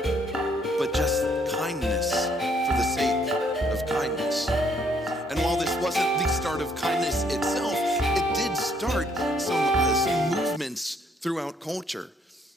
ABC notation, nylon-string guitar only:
X:1
M:6/8
L:1/8
Q:3/8=68
K:Fmix
V:1 name="Nylon-string guitar"
G, [DGB] [DGB] D, [DGB] [DGB] | F, [CFA] [CFA] C, [CFA] [CFA] | E, [B,EG] [B,EG] B,, [B,EG] [B,EG] | F, [CFA] [CFA] C, [CFA] [CFA] |
G, [DGB] [DGB] D, [DGB] [DGB] | F, [CFA] [CFA] C, [CFA] [CFA] |]